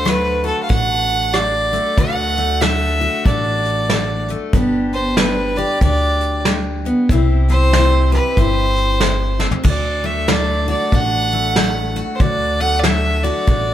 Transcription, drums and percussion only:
0.06 cross-stick loud
0.06 closed hi-hat medium
0.46 closed hi-hat medium
0.70 kick loud
0.70 closed hi-hat medium
1.10 closed hi-hat medium
1.34 cross-stick loud
1.34 closed hi-hat medium
1.73 closed hi-hat medium
1.97 kick loud
1.97 closed hi-hat medium
2.37 closed hi-hat medium
2.62 snare loud
2.62 closed hi-hat medium
3.01 closed hi-hat soft
3.26 kick medium
3.26 closed hi-hat medium
3.65 closed hi-hat soft
3.89 snare loud
3.89 closed hi-hat medium
4.28 closed hi-hat medium
4.53 kick loud
4.53 closed hi-hat medium
4.93 closed hi-hat medium
5.17 snare loud
5.17 closed hi-hat medium
5.56 closed hi-hat medium
5.81 kick medium
5.81 closed hi-hat medium
6.20 closed hi-hat medium
6.45 snare loud
6.45 closed hi-hat medium
6.85 closed hi-hat medium
7.09 kick loud
7.09 closed hi-hat medium
7.48 closed hi-hat medium
7.73 snare loud
7.73 closed hi-hat medium
8.13 closed hi-hat medium
8.37 kick medium
8.37 closed hi-hat medium
8.76 closed hi-hat medium
9.00 snare loud
9.00 closed hi-hat medium
9.40 snare medium
9.51 floor tom medium
9.64 kick medium
9.64 crash medium
10.28 snare loud
10.28 closed hi-hat medium
10.68 closed hi-hat medium
10.92 kick medium
10.92 closed hi-hat medium
11.31 closed hi-hat medium
11.56 snare loud
11.56 closed hi-hat medium
11.96 closed hi-hat medium
12.20 kick loud
12.20 closed hi-hat medium
12.84 snare loud
12.84 closed hi-hat medium
13.23 closed hi-hat soft
13.47 kick medium
13.47 closed hi-hat medium

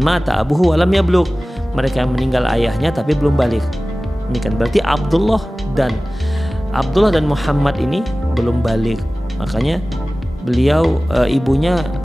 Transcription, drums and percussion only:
0.01 closed hi-hat medium
0.01 low conga medium
0.33 kick loud
0.64 closed hi-hat soft
0.95 kick loud
0.95 cross-stick medium
1.25 closed hi-hat soft
1.57 kick loud
1.87 closed hi-hat medium
2.04 low conga medium
2.18 kick loud
2.18 cross-stick medium
2.49 closed hi-hat medium
2.80 kick loud
3.11 closed hi-hat medium
3.42 kick loud
3.42 cross-stick medium
3.73 closed hi-hat medium
4.04 kick medium
4.35 closed hi-hat medium
4.51 low conga medium
4.66 kick loud
4.66 cross-stick medium
4.97 closed hi-hat medium
4.97 low conga medium
5.28 kick loud
5.59 closed hi-hat medium
5.89 kick loud
5.89 cross-stick medium
6.20 closed hi-hat medium
6.51 kick loud
6.82 closed hi-hat medium
6.99 low conga medium
7.13 kick loud
7.13 cross-stick medium
7.44 closed hi-hat medium
7.75 kick loud
8.06 closed hi-hat medium
8.37 kick loud
8.37 cross-stick medium
8.68 closed hi-hat medium
8.99 kick loud
9.30 closed hi-hat medium
9.47 low conga medium
9.61 kick loud
9.61 cross-stick medium
9.92 closed hi-hat medium
9.92 low conga medium
10.22 kick loud
10.53 closed hi-hat medium
10.84 kick loud
10.84 cross-stick medium
11.15 closed hi-hat medium
11.46 kick loud
11.77 closed hi-hat medium
11.94 low conga medium

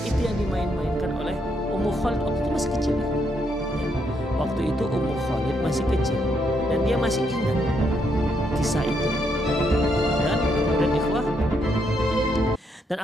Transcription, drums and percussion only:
0.11 taiko medium
0.47 taiko medium
0.83 taiko medium
1.79 taiko medium
2.03 taiko medium
2.15 taiko low-mid soft
2.27 taiko low-mid medium
2.39 taiko medium
2.63 taiko low-mid soft
2.75 taiko medium
2.87 taiko low-mid soft
3.71 taiko medium
3.95 taiko medium
4.07 taiko low-mid soft
4.19 taiko low-mid medium
4.31 taiko medium
4.55 taiko low-mid soft
4.67 taiko medium
4.79 taiko low-mid soft
5.63 taiko medium
5.87 taiko loud
5.99 taiko low-mid soft
6.11 taiko low-mid medium
6.23 taiko medium
6.47 taiko low-mid soft
6.59 taiko medium
6.71 taiko low-mid soft
7.31 taiko mid medium
7.43 taiko low-mid medium
7.55 taiko mid loud
7.67 taiko low loud
7.79 taiko loud
7.91 taiko low-mid medium
8.03 taiko low-mid medium
8.15 taiko medium
8.39 taiko low-mid medium
8.51 taiko medium
8.63 taiko low-mid soft
9.47 taiko medium
9.71 taiko loud
9.83 taiko low-mid medium
9.95 taiko low-mid medium
10.07 taiko medium
10.31 taiko low-mid medium
10.43 taiko medium
10.55 taiko low-mid soft
11.39 taiko medium
11.63 taiko medium
11.75 taiko low-mid medium
11.87 taiko low-mid medium
11.99 taiko medium
12.23 taiko low-mid medium
12.35 taiko medium
12.46 taiko low-mid medium

